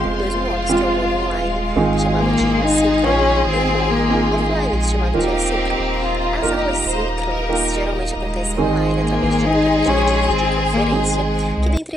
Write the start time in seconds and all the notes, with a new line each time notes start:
Already playing: C3 G#3 C4 F4 C5 F5 C6
0.06 F1 F4
0.69 G#3 C4 F4 G4
1.34 D#1 G#3
1.76 G#1 G#2 D#3 C4 D#4 F4 G#4 D#5 C6
2.21 A#3
2.40 G#1
2.63 D#4
3.04 A#1 C#4 D#4 F4 C5 G5
3.46 G#1 C4
3.91 A#3
4.09 C4 D#4 F4 G#4
4.32 G#3
4.39 A#3
4.46 G#3
4.72 A#1
5.14 D#1 A#2 A#3 C4 D#4 F4 G4 F5 A#5
5.79 D#1
6.00 F4
6.42 F1 A#3 D#4 F4 G4 A#4
6.86 D#1 C5
7.29 A#4
7.49 A#3 D#4 F4 G4
8.16 D#1 G#3
8.57 G#1 G#2 D#3 G#3 C4 D#4 G#4 C5 C6
9.03 A#3
9.23 G#1
9.46 D#4
9.86 A#1 G#3 C#4 D#4 G#4 C5
10.29 G#1 C4
10.73 A#3
10.92 G#3 C4 D#4 G#4
11.16 G#3
11.57 C2